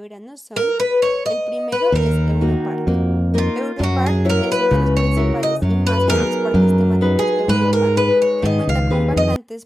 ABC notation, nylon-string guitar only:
X:1
M:2/4
L:1/8
Q:1/4=64
K:Ebm
V:1 name="Nylon-string guitar"
z4 | E, [B,EG] B, [B,EB] | G, [_FGd] D, [FGB] | ^F, [=B,^D^G] F, [DG=B] |
A, [EAc] E, [EAc] |]